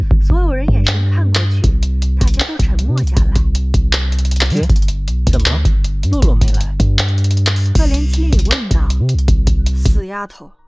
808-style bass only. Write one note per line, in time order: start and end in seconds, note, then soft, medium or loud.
0.01 0.10 G1 loud
0.11 0.29 G1 loud
0.30 0.67 G1 loud
0.68 1.60 G2 loud
1.64 2.19 C2 loud
2.21 2.39 C2 loud
2.59 2.89 C2 loud
2.88 3.04 C3 loud
3.02 3.16 C2 loud
3.17 3.35 C2 loud
3.36 3.72 C2 loud
3.74 4.52 C2 loud
4.50 4.61 G3 loud
4.60 4.69 C2 loud
4.70 5.09 G1 loud
5.08 5.26 B1 loud
5.27 5.63 D2 loud
5.65 6.05 G1 loud
6.03 6.14 G2 loud
6.13 6.22 G1 loud
6.22 6.41 G1 loud
6.41 6.78 G1 loud
6.80 7.71 G2 loud
7.75 8.30 C2 loud
8.33 8.51 C2 loud
8.71 9.01 C2 loud
8.99 9.15 C3 loud
9.14 9.27 C2 loud
9.28 9.46 C2 loud
9.47 9.84 C2 loud
9.85 10.04 C2 loud